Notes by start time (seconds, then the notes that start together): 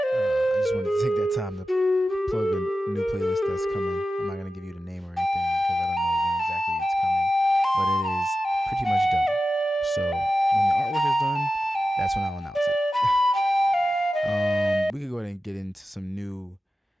0.03 C5
0.65 A#4
0.85 G#4
1.68 F#4
2.09 G4
2.32 A4
2.53 G4
2.96 A#4
3.20 A4
3.42 G4
5.17 G5
5.97 A#5
6.39 A5
6.81 G5
7.64 C6
8.04 A5 A#5
8.45 G5
8.85 F#5
9.27 D5
10.13 G5
10.94 A#5
11.36 A5
11.75 G5
12.55 D5
12.94 B5
13.35 G5
13.74 F5
14.14 D#5